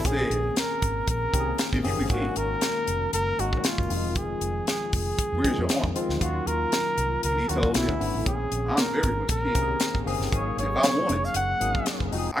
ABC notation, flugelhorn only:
X:1
M:4/4
L:1/16
Q:"Swing 16ths" 1/4=117
K:Abmix
V:1 name="Flugelhorn"
A4 B4 B6 z2 | G2 B6 B2 G2 F4 | A4 A2 A8 z2 | G2 B6 B2 G2 =E4 |
A4 B4 B6 z2 | d2 d4- d f g6 z2 |]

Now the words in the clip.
said, if you the king, where's your army? And he told them, I'm very much king. That if I wanted to, I